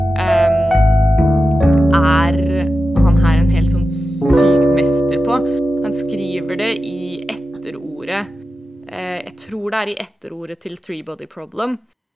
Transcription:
0, 0, Header, 1, 3, 480
1, 0, Start_track
1, 0, Tempo, 888889
1, 867, Time_signature, 6, 3, 24, 8
1, 5565, End_track
2, 0, Start_track
2, 0, Title_t, "Tine electric piano"
2, 0, Program_c, 0, 4
2, 0, Control_c, 0, 64, 127
2, 0, Note_on_c, 0, 56, 55
2, 0, Note_on_c, 0, 57, 50
2, 0, Note_on_c, 0, 64, 63
2, 0, Note_on_c, 0, 76, 99
2, 0, Note_on_c, 0, 78, 108
2, 124, Note_off_c, 0, 78, 0
2, 150, Note_off_c, 0, 76, 0
2, 150, Note_on_c, 0, 76, 94
2, 384, Note_on_c, 0, 78, 118
2, 395, Note_off_c, 0, 76, 0
2, 634, Note_off_c, 0, 56, 0
2, 634, Note_on_c, 0, 56, 53
2, 637, Note_off_c, 0, 57, 0
2, 637, Note_on_c, 0, 57, 48
2, 641, Note_off_c, 0, 64, 0
2, 641, Note_on_c, 0, 64, 60
2, 849, Note_off_c, 0, 56, 0
2, 850, Note_off_c, 0, 57, 0
2, 852, Note_off_c, 0, 64, 0
2, 867, Note_on_c, 0, 73, 90
2, 870, Note_on_c, 0, 54, 57
2, 873, Note_on_c, 0, 57, 56
2, 874, Control_c, 0, 64, 0
2, 877, Note_on_c, 0, 61, 70
2, 880, Note_off_c, 0, 78, 0
2, 977, Control_c, 0, 64, 127
2, 1565, Note_off_c, 0, 73, 0
2, 1567, Note_off_c, 0, 54, 0
2, 1568, Note_off_c, 0, 57, 0
2, 1570, Note_off_c, 0, 61, 0
2, 1593, Control_c, 0, 64, 0
2, 1595, Note_on_c, 0, 52, 60
2, 1595, Note_on_c, 0, 54, 58
2, 1600, Note_on_c, 0, 60, 68
2, 1699, Control_c, 0, 64, 127
2, 1910, Note_off_c, 0, 52, 0
2, 1910, Note_off_c, 0, 54, 0
2, 1913, Note_off_c, 0, 60, 0
2, 2276, Note_on_c, 0, 49, 83
2, 2297, Note_on_c, 0, 61, 77
2, 2314, Control_c, 0, 64, 0
2, 2318, Note_on_c, 0, 65, 79
2, 2339, Note_on_c, 0, 71, 82
2, 2361, Note_on_c, 0, 74, 90
2, 2419, Control_c, 0, 64, 127
2, 4391, Note_off_c, 0, 49, 0
2, 4412, Note_off_c, 0, 61, 0
2, 4433, Note_off_c, 0, 65, 0
2, 4454, Note_off_c, 0, 71, 0
2, 4476, Note_off_c, 0, 74, 0
2, 5104, Control_c, 0, 64, 0
2, 5565, End_track
3, 0, Start_track
3, 0, Title_t, "Fretless electric bass"
3, 0, Program_c, 1, 35
3, 0, Note_on_c, 1, 30, 114
3, 371, Note_off_c, 1, 30, 0
3, 402, Note_on_c, 1, 32, 92
3, 613, Note_off_c, 1, 32, 0
3, 638, Note_on_c, 1, 38, 95
3, 851, Note_off_c, 1, 38, 0
3, 877, Note_on_c, 1, 39, 114
3, 1570, Note_off_c, 1, 39, 0
3, 1602, Note_on_c, 1, 32, 90
3, 2053, Note_off_c, 1, 32, 0
3, 2321, Note_on_c, 1, 37, 106
3, 4436, Note_off_c, 1, 37, 0
3, 5565, End_track
0, 0, End_of_file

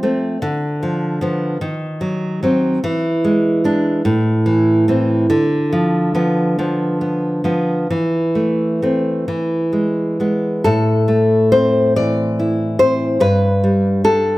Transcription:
0, 0, Header, 1, 2, 480
1, 0, Start_track
1, 0, Key_signature, 0, "minor"
1, 0, Tempo, 802139
1, 236, Time_signature, 6, 3, 24, 8
1, 1681, Tempo, 827586
1, 3121, Tempo, 855920
1, 4081, Tempo, 916031
1, 6001, Tempo, 874636
1, 6481, Tempo, 834492
1, 8110, End_track
2, 0, Start_track
2, 0, Title_t, "Nylon-string guitar"
2, 0, Program_c, 0, 24
2, 0, Note_on_c, 0, 53, 68
2, 17, Note_on_c, 0, 57, 49
2, 20, Note_on_c, 0, 60, 52
2, 214, Note_off_c, 0, 53, 0
2, 222, Note_off_c, 0, 57, 0
2, 223, Note_off_c, 0, 60, 0
2, 251, Note_on_c, 0, 50, 75
2, 495, Note_on_c, 0, 53, 55
2, 718, Note_off_c, 0, 53, 0
2, 726, Note_on_c, 0, 53, 50
2, 732, Note_on_c, 0, 59, 55
2, 937, Note_off_c, 0, 53, 0
2, 939, Note_off_c, 0, 50, 0
2, 940, Note_off_c, 0, 59, 0
2, 965, Note_on_c, 0, 51, 59
2, 1202, Note_on_c, 0, 54, 59
2, 1445, Note_off_c, 0, 54, 0
2, 1452, Note_on_c, 0, 54, 50
2, 1457, Note_on_c, 0, 60, 58
2, 1665, Note_off_c, 0, 51, 0
2, 1665, Note_off_c, 0, 54, 0
2, 1668, Note_off_c, 0, 60, 0
2, 1697, Note_on_c, 0, 52, 75
2, 1934, Note_on_c, 0, 56, 61
2, 2159, Note_off_c, 0, 56, 0
2, 2165, Note_on_c, 0, 56, 54
2, 2169, Note_on_c, 0, 62, 63
2, 2375, Note_off_c, 0, 56, 0
2, 2376, Note_off_c, 0, 62, 0
2, 2381, Note_off_c, 0, 52, 0
2, 2400, Note_on_c, 0, 45, 75
2, 2638, Note_on_c, 0, 52, 58
2, 2875, Note_off_c, 0, 52, 0
2, 2882, Note_on_c, 0, 52, 55
2, 2888, Note_on_c, 0, 60, 57
2, 3101, Note_off_c, 0, 52, 0
2, 3102, Note_off_c, 0, 45, 0
2, 3104, Note_off_c, 0, 60, 0
2, 3124, Note_on_c, 0, 50, 75
2, 3364, Note_on_c, 0, 53, 61
2, 3593, Note_off_c, 0, 53, 0
2, 3600, Note_on_c, 0, 53, 57
2, 3603, Note_on_c, 0, 59, 56
2, 3840, Note_off_c, 0, 53, 0
2, 3843, Note_off_c, 0, 59, 0
2, 3847, Note_on_c, 0, 53, 50
2, 3849, Note_on_c, 0, 59, 52
2, 4078, Note_off_c, 0, 59, 0
2, 4085, Note_on_c, 0, 59, 45
2, 4304, Note_off_c, 0, 53, 0
2, 4308, Note_off_c, 0, 59, 0
2, 4310, Note_on_c, 0, 53, 48
2, 4314, Note_on_c, 0, 59, 53
2, 4531, Note_off_c, 0, 53, 0
2, 4533, Note_off_c, 0, 50, 0
2, 4533, Note_off_c, 0, 59, 0
2, 4553, Note_on_c, 0, 52, 63
2, 4788, Note_on_c, 0, 57, 48
2, 5029, Note_off_c, 0, 57, 0
2, 5035, Note_on_c, 0, 57, 43
2, 5039, Note_on_c, 0, 60, 48
2, 5255, Note_off_c, 0, 57, 0
2, 5257, Note_off_c, 0, 60, 0
2, 5259, Note_off_c, 0, 52, 0
2, 5273, Note_on_c, 0, 52, 57
2, 5507, Note_on_c, 0, 56, 47
2, 5749, Note_off_c, 0, 56, 0
2, 5755, Note_on_c, 0, 56, 39
2, 5759, Note_on_c, 0, 59, 44
2, 5976, Note_off_c, 0, 52, 0
2, 5976, Note_off_c, 0, 56, 0
2, 5976, Note_off_c, 0, 59, 0
2, 5988, Note_on_c, 0, 69, 93
2, 5994, Note_on_c, 0, 45, 68
2, 6227, Note_on_c, 0, 57, 48
2, 6454, Note_off_c, 0, 69, 0
2, 6468, Note_on_c, 0, 72, 89
2, 6471, Note_on_c, 0, 60, 50
2, 6712, Note_off_c, 0, 72, 0
2, 6722, Note_on_c, 0, 52, 46
2, 6723, Note_on_c, 0, 74, 88
2, 6967, Note_off_c, 0, 57, 0
2, 6971, Note_on_c, 0, 64, 50
2, 7191, Note_off_c, 0, 74, 0
2, 7192, Note_off_c, 0, 60, 0
2, 7198, Note_on_c, 0, 60, 50
2, 7200, Note_on_c, 0, 72, 90
2, 7425, Note_off_c, 0, 45, 0
2, 7434, Note_off_c, 0, 72, 0
2, 7436, Note_on_c, 0, 43, 66
2, 7439, Note_on_c, 0, 71, 96
2, 7444, Note_off_c, 0, 60, 0
2, 7449, Note_off_c, 0, 52, 0
2, 7450, Note_off_c, 0, 64, 0
2, 7685, Note_on_c, 0, 55, 53
2, 7898, Note_off_c, 0, 71, 0
2, 7913, Note_off_c, 0, 55, 0
2, 7919, Note_on_c, 0, 55, 51
2, 7921, Note_on_c, 0, 69, 86
2, 7923, Note_on_c, 0, 62, 55
2, 8110, Note_off_c, 0, 43, 0
2, 8110, Note_off_c, 0, 55, 0
2, 8110, Note_off_c, 0, 62, 0
2, 8110, Note_off_c, 0, 69, 0
2, 8110, End_track
0, 0, End_of_file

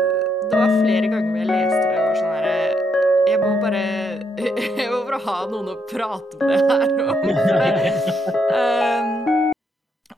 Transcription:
0, 0, Header, 1, 2, 480
1, 0, Start_track
1, 0, Key_signature, 4, "minor"
1, 0, Tempo, 960000
1, 260, Time_signature, 3, 2, 24, 8
1, 1221, Tempo, 983607
1, 3621, Tempo, 953895
1, 4711, End_track
2, 0, Start_track
2, 0, Title_t, "Handbells"
2, 0, Program_c, 0, 14
2, 0, Note_on_c, 0, 66, 44
2, 0, Note_on_c, 0, 73, 75
2, 241, Note_off_c, 0, 66, 0
2, 242, Note_off_c, 0, 73, 0
2, 263, Note_on_c, 0, 57, 69
2, 264, Note_on_c, 0, 75, 95
2, 722, Note_off_c, 0, 75, 0
2, 726, Note_off_c, 0, 57, 0
2, 742, Note_on_c, 0, 66, 48
2, 744, Note_on_c, 0, 78, 77
2, 747, Note_on_c, 0, 73, 47
2, 860, Note_on_c, 0, 75, 74
2, 861, Note_off_c, 0, 78, 0
2, 980, Note_off_c, 0, 75, 0
2, 984, Note_on_c, 0, 76, 75
2, 1202, Note_off_c, 0, 66, 0
2, 1204, Note_off_c, 0, 73, 0
2, 1213, Note_off_c, 0, 76, 0
2, 1222, Note_on_c, 0, 75, 74
2, 1225, Note_on_c, 0, 66, 43
2, 1226, Note_on_c, 0, 73, 45
2, 1449, Note_off_c, 0, 75, 0
2, 1457, Note_off_c, 0, 73, 0
2, 1463, Note_on_c, 0, 73, 72
2, 1680, Note_off_c, 0, 66, 0
2, 1690, Note_off_c, 0, 73, 0
2, 1700, Note_on_c, 0, 56, 52
2, 1700, Note_on_c, 0, 75, 64
2, 2167, Note_off_c, 0, 56, 0
2, 2184, Note_on_c, 0, 72, 40
2, 2186, Note_on_c, 0, 68, 35
2, 2644, Note_off_c, 0, 72, 0
2, 2645, Note_off_c, 0, 68, 0
2, 2669, Note_on_c, 0, 68, 34
2, 2669, Note_on_c, 0, 72, 34
2, 2885, Note_off_c, 0, 75, 0
2, 3129, Note_off_c, 0, 68, 0
2, 3129, Note_off_c, 0, 72, 0
2, 3156, Note_on_c, 0, 73, 74
2, 3159, Note_on_c, 0, 61, 50
2, 3493, Note_off_c, 0, 73, 0
2, 3507, Note_on_c, 0, 75, 63
2, 3612, Note_off_c, 0, 61, 0
2, 3622, Note_off_c, 0, 75, 0
2, 3623, Note_on_c, 0, 76, 69
2, 3625, Note_on_c, 0, 73, 44
2, 3626, Note_on_c, 0, 68, 41
2, 4085, Note_off_c, 0, 68, 0
2, 4085, Note_off_c, 0, 73, 0
2, 4085, Note_off_c, 0, 76, 0
2, 4115, Note_on_c, 0, 68, 38
2, 4115, Note_on_c, 0, 76, 66
2, 4118, Note_on_c, 0, 73, 40
2, 4339, Note_off_c, 0, 76, 0
2, 4352, Note_on_c, 0, 80, 73
2, 4567, Note_off_c, 0, 68, 0
2, 4568, Note_off_c, 0, 73, 0
2, 4576, Note_off_c, 0, 80, 0
2, 4578, Note_on_c, 0, 63, 56
2, 4584, Note_on_c, 0, 78, 77
2, 4711, Note_off_c, 0, 63, 0
2, 4711, Note_off_c, 0, 78, 0
2, 4711, End_track
0, 0, End_of_file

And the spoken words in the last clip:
Det var flere ganger hvor jeg leste hvor jeg var sånn herre jeg må bare Jeg må bare ha noen å prate med det her om. Um,